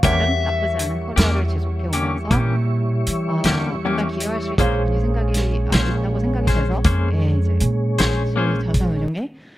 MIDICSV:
0, 0, Header, 1, 7, 480
1, 0, Start_track
1, 0, Tempo, 757576
1, 25, Time_signature, 12, 3, 24, 8
1, 5755, End_track
2, 0, Start_track
2, 0, Title_t, "Overdriven electric guitar"
2, 0, Program_c, 0, 29
2, 32, Note_on_c, 0, 76, 89
2, 1445, Note_off_c, 0, 76, 0
2, 5755, End_track
3, 0, Start_track
3, 0, Title_t, "Grand piano"
3, 0, Program_c, 1, 0
3, 18, Note_on_c, 1, 67, 48
3, 25, Note_on_c, 1, 70, 42
3, 32, Note_on_c, 1, 73, 43
3, 37, Note_on_c, 1, 78, 54
3, 2878, Note_off_c, 1, 67, 0
3, 2882, Note_off_c, 1, 70, 0
3, 2886, Note_off_c, 1, 73, 0
3, 2888, Note_off_c, 1, 78, 0
3, 2903, Note_on_c, 1, 68, 64
3, 2907, Note_on_c, 1, 72, 59
3, 2915, Note_on_c, 1, 73, 56
3, 2921, Note_on_c, 1, 77, 65
3, 5755, Note_off_c, 1, 68, 0
3, 5755, Note_off_c, 1, 72, 0
3, 5755, Note_off_c, 1, 73, 0
3, 5755, Note_off_c, 1, 77, 0
3, 5755, End_track
4, 0, Start_track
4, 0, Title_t, "Clean electric guitar"
4, 0, Program_c, 2, 27
4, 22, Note_on_c, 2, 52, 68
4, 23, Note_on_c, 2, 58, 73
4, 26, Note_on_c, 2, 61, 80
4, 29, Note_on_c, 2, 67, 74
4, 168, Note_off_c, 2, 52, 0
4, 168, Note_off_c, 2, 58, 0
4, 170, Note_off_c, 2, 61, 0
4, 171, Note_off_c, 2, 67, 0
4, 737, Note_on_c, 2, 67, 52
4, 746, Note_on_c, 2, 61, 47
4, 752, Note_on_c, 2, 58, 45
4, 885, Note_off_c, 2, 67, 0
4, 890, Note_off_c, 2, 61, 0
4, 893, Note_off_c, 2, 58, 0
4, 1226, Note_on_c, 2, 67, 54
4, 1235, Note_on_c, 2, 61, 43
4, 1237, Note_on_c, 2, 58, 42
4, 1370, Note_off_c, 2, 67, 0
4, 1375, Note_off_c, 2, 61, 0
4, 1376, Note_off_c, 2, 58, 0
4, 1462, Note_on_c, 2, 52, 63
4, 1464, Note_on_c, 2, 58, 76
4, 1471, Note_on_c, 2, 61, 84
4, 1476, Note_on_c, 2, 67, 80
4, 1608, Note_off_c, 2, 52, 0
4, 1609, Note_off_c, 2, 58, 0
4, 1613, Note_off_c, 2, 61, 0
4, 1615, Note_off_c, 2, 67, 0
4, 2190, Note_on_c, 2, 67, 59
4, 2202, Note_on_c, 2, 61, 45
4, 2206, Note_on_c, 2, 58, 49
4, 2332, Note_off_c, 2, 67, 0
4, 2338, Note_off_c, 2, 61, 0
4, 2341, Note_off_c, 2, 58, 0
4, 2439, Note_on_c, 2, 52, 61
4, 2442, Note_on_c, 2, 58, 66
4, 2443, Note_on_c, 2, 61, 66
4, 2451, Note_on_c, 2, 67, 60
4, 2577, Note_off_c, 2, 52, 0
4, 2579, Note_off_c, 2, 58, 0
4, 2579, Note_off_c, 2, 61, 0
4, 2583, Note_off_c, 2, 67, 0
4, 2910, Note_on_c, 2, 61, 85
4, 2911, Note_on_c, 2, 58, 83
4, 2917, Note_on_c, 2, 68, 88
4, 2918, Note_on_c, 2, 72, 87
4, 3053, Note_off_c, 2, 58, 0
4, 3053, Note_off_c, 2, 61, 0
4, 3056, Note_off_c, 2, 68, 0
4, 3057, Note_off_c, 2, 72, 0
4, 3627, Note_on_c, 2, 72, 51
4, 3634, Note_on_c, 2, 68, 47
4, 3642, Note_on_c, 2, 61, 47
4, 3771, Note_off_c, 2, 72, 0
4, 3775, Note_off_c, 2, 68, 0
4, 3779, Note_off_c, 2, 61, 0
4, 4104, Note_on_c, 2, 72, 49
4, 4111, Note_on_c, 2, 68, 43
4, 4117, Note_on_c, 2, 61, 39
4, 4249, Note_off_c, 2, 72, 0
4, 4253, Note_off_c, 2, 68, 0
4, 4256, Note_off_c, 2, 61, 0
4, 4339, Note_on_c, 2, 58, 69
4, 4344, Note_on_c, 2, 61, 68
4, 4347, Note_on_c, 2, 68, 69
4, 4351, Note_on_c, 2, 72, 74
4, 4487, Note_off_c, 2, 58, 0
4, 4490, Note_off_c, 2, 61, 0
4, 4491, Note_off_c, 2, 68, 0
4, 4493, Note_off_c, 2, 72, 0
4, 5060, Note_on_c, 2, 72, 43
4, 5068, Note_on_c, 2, 68, 47
4, 5073, Note_on_c, 2, 61, 46
4, 5207, Note_off_c, 2, 72, 0
4, 5211, Note_off_c, 2, 68, 0
4, 5214, Note_off_c, 2, 61, 0
4, 5296, Note_on_c, 2, 58, 58
4, 5303, Note_on_c, 2, 61, 63
4, 5308, Note_on_c, 2, 68, 61
4, 5312, Note_on_c, 2, 72, 63
4, 5445, Note_off_c, 2, 58, 0
4, 5448, Note_off_c, 2, 61, 0
4, 5451, Note_off_c, 2, 68, 0
4, 5453, Note_off_c, 2, 72, 0
4, 5755, End_track
5, 0, Start_track
5, 0, Title_t, "Tonewheel organ"
5, 0, Program_c, 3, 16
5, 17, Note_on_c, 3, 73, 61
5, 20, Note_on_c, 3, 64, 68
5, 25, Note_on_c, 3, 55, 61
5, 2878, Note_off_c, 3, 73, 0
5, 2880, Note_off_c, 3, 64, 0
5, 2882, Note_off_c, 3, 55, 0
5, 2905, Note_on_c, 3, 61, 62
5, 2907, Note_on_c, 3, 56, 62
5, 5755, Note_off_c, 3, 56, 0
5, 5755, Note_off_c, 3, 61, 0
5, 5755, End_track
6, 0, Start_track
6, 0, Title_t, "Upright bass"
6, 0, Program_c, 4, 32
6, 23, Note_on_c, 4, 40, 80
6, 719, Note_off_c, 4, 40, 0
6, 742, Note_on_c, 4, 40, 81
6, 1439, Note_off_c, 4, 40, 0
6, 1463, Note_on_c, 4, 46, 99
6, 1920, Note_off_c, 4, 46, 0
6, 1947, Note_on_c, 4, 52, 81
6, 2168, Note_off_c, 4, 52, 0
6, 2182, Note_on_c, 4, 40, 79
6, 2879, Note_off_c, 4, 40, 0
6, 2904, Note_on_c, 4, 34, 86
6, 3600, Note_off_c, 4, 34, 0
6, 3625, Note_on_c, 4, 34, 86
6, 4321, Note_off_c, 4, 34, 0
6, 4337, Note_on_c, 4, 41, 94
6, 4796, Note_off_c, 4, 41, 0
6, 4822, Note_on_c, 4, 46, 84
6, 5045, Note_off_c, 4, 46, 0
6, 5062, Note_on_c, 4, 34, 71
6, 5755, Note_off_c, 4, 34, 0
6, 5755, End_track
7, 0, Start_track
7, 0, Title_t, "Drums"
7, 17, Note_on_c, 9, 42, 82
7, 19, Note_on_c, 9, 36, 107
7, 81, Note_off_c, 9, 42, 0
7, 83, Note_off_c, 9, 36, 0
7, 501, Note_on_c, 9, 42, 58
7, 564, Note_off_c, 9, 42, 0
7, 743, Note_on_c, 9, 42, 84
7, 755, Note_on_c, 9, 38, 101
7, 807, Note_off_c, 9, 42, 0
7, 819, Note_off_c, 9, 38, 0
7, 1220, Note_on_c, 9, 42, 50
7, 1283, Note_off_c, 9, 42, 0
7, 1462, Note_on_c, 9, 36, 99
7, 1462, Note_on_c, 9, 42, 77
7, 1525, Note_off_c, 9, 42, 0
7, 1526, Note_off_c, 9, 36, 0
7, 1942, Note_on_c, 9, 42, 59
7, 2006, Note_off_c, 9, 42, 0
7, 2178, Note_on_c, 9, 42, 76
7, 2190, Note_on_c, 9, 38, 98
7, 2241, Note_off_c, 9, 42, 0
7, 2253, Note_off_c, 9, 38, 0
7, 2662, Note_on_c, 9, 42, 55
7, 2725, Note_off_c, 9, 42, 0
7, 2903, Note_on_c, 9, 36, 97
7, 2906, Note_on_c, 9, 42, 79
7, 2967, Note_off_c, 9, 36, 0
7, 2969, Note_off_c, 9, 42, 0
7, 3384, Note_on_c, 9, 42, 55
7, 3396, Note_on_c, 9, 38, 31
7, 3448, Note_off_c, 9, 42, 0
7, 3460, Note_off_c, 9, 38, 0
7, 3625, Note_on_c, 9, 42, 71
7, 3637, Note_on_c, 9, 38, 106
7, 3688, Note_off_c, 9, 42, 0
7, 3700, Note_off_c, 9, 38, 0
7, 4101, Note_on_c, 9, 36, 69
7, 4101, Note_on_c, 9, 42, 51
7, 4113, Note_on_c, 9, 38, 27
7, 4164, Note_off_c, 9, 36, 0
7, 4165, Note_off_c, 9, 42, 0
7, 4177, Note_off_c, 9, 38, 0
7, 4336, Note_on_c, 9, 42, 71
7, 4340, Note_on_c, 9, 36, 104
7, 4399, Note_off_c, 9, 42, 0
7, 4403, Note_off_c, 9, 36, 0
7, 4817, Note_on_c, 9, 42, 51
7, 4880, Note_off_c, 9, 42, 0
7, 5058, Note_on_c, 9, 42, 69
7, 5070, Note_on_c, 9, 38, 101
7, 5121, Note_off_c, 9, 42, 0
7, 5133, Note_off_c, 9, 38, 0
7, 5538, Note_on_c, 9, 42, 58
7, 5539, Note_on_c, 9, 36, 68
7, 5601, Note_off_c, 9, 42, 0
7, 5603, Note_off_c, 9, 36, 0
7, 5755, End_track
0, 0, End_of_file